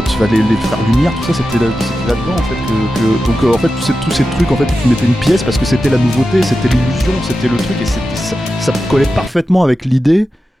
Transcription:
<<
  \new Staff \with { instrumentName = "Lead electric guitar" } { \time 4/4 \key a \minor \tempo 4 = 104 b'4. c''8 d''8 e''8 e''8 d''8 | c''4. d''8 e''4 <f' c''>4 | c'4. d'8 ees'8 f'8 f'8 d'8 | c'4. d'8 e'8 e'8 e'4 | }
  \new Staff \with { instrumentName = "Clean electric guitar" } { \time 4/4 \key a \minor <c e g c' e' c''>8 <g c' e' c''>8 <g c' e' c''>8 <g c' e' c''>4 <g c' e' c''>8 <g c' e' c''>4 | <c e g c' e' c''>8 <g c' e' c''>8 <g c' e' c''>8 <g c' e' c''>4 <g c' e' c''>8 <g c' e' c''>4 | r1 | r1 | }
  \new Staff \with { instrumentName = "Distorted electric guitar" } { \clef bass \time 4/4 \key a \minor <c g c'>8 <g c'>8 <c g c'>8 <g c'>8 <c g c'>8 <g c'>8 <c g c'>8 <g c'>8 | <c g c'>8 <g c'>8 <c g c'>8 <g c'>8 <c g c'>8 <g c'>8 <c g c'>8 <g c'>8 | <aes, ees aes>8 <ees aes>8 <aes, ees aes>8 <ees aes>8 <aes, ees aes>8 <ees aes>8 <aes, ees aes>8 <ees aes>8 | <a, e a>8 <e a>8 <a, e a>8 <e a>8 <a, e a>8 <e a>8 <a, e a>8 <e a>8 | }
  \new Staff \with { instrumentName = "Picked electric bass" } { \clef bass \time 4/4 \key a \minor c,8 c,8 c,8 e,8 c,8 c,8 c,8 a,8 | c,8 c,8 c,8 e,8 c,8 c,8 c,8 a,,8 | aes,,8 aes,,8 aes,,8 c,8 aes,,8 aes,,8 aes,,8 f,8 | a,,8 a,,8 a,,8 c,8 a,,8 a,,8 a,,8 g,8 | }
  \new DrumStaff \with { instrumentName = "Drums" } \drummode { \time 4/4 <bd cymr>8 cymr8 <cymr sn>8 <bd cymr>8 cymr8 cymr8 <cymr sn>8 <bd cymr>8 | <bd cymr>8 cymr8 <cymr sn>8 <bd cymr>16 sn16 cymr8 cymr8 <cymr sn>8 <bd cymr>8 | <cymc bd>8 cymr8 <cymr sn>8 <bd cymr>8 cymr8 cymr8 <cymr sn>8 <bd cymr>8 | <bd cymr>8 cymr8 <cymr sn>8 <bd cymr>8 cymr8 cymr8 <cymr sn>8 <bd cymr>8 | }
>>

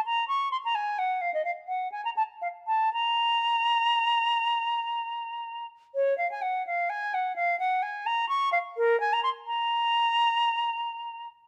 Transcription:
\new Staff \with { instrumentName = "Flute" } { \time 12/8 \key bes \minor \tempo 4. = 85 bes''8 des'''8 c'''16 bes''16 aes''8 ges''8 f''16 ees''16 f''8 ges''8 aes''16 bes''16 a''8 f''8 a''8 | bes''1~ bes''4. r8 | des''8 f''16 aes''16 ges''8 f''8 aes''8 ges''8 f''8 ges''8 aes''8 bes''8 des'''8 f''8 | bes'8 aes''16 bes''16 c'''8 bes''1 r8 | }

